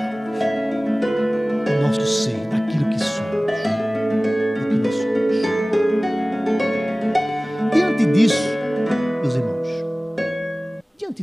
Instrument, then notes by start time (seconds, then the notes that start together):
nylon-string guitar
Already playing: C#3 A3 C#5 F#5
0.11 A4
0.26 E4
0.40 A3 C#5 E5
0.56 C#4
0.71 E4
0.86 A3
1.02 D3 F4 B4
1.16 A3
1.33 D4
1.50 A3
1.66 E3 A4 C#5
1.84 A3
2.00 E4
2.17 A3
2.34 E4
2.51 A3
2.68 E4
2.84 A3
3.00 E3 C#5
3.16 G#3
3.32 G#4
3.48 D5 E5
3.64 A2 E5
3.79 A4
3.95 C#4
4.10 A3
4.24 C#5
4.40 A4
4.55 C#4
4.70 A3
4.84 B4
5.00 A4
5.15 C#4
5.29 A3
5.43 F#2 A4
5.59 A3
5.73 C#4 G#4
5.89 A3
6.03 F#4
6.18 C#3
6.32 C#4
6.46 A3 A4
6.60 C#5
6.73 C#3
6.88 C#4
7.01 A3
7.15 D3 F#5
7.29 A4
7.44 D4
7.58 A3
7.72 D5
7.87 A4
8.02 D4
8.17 A3
8.30 D3 C#5
8.46 A4
8.61 B3
8.76 A3
8.86 E3 G#3 B3
8.91 B4
10.18 C#5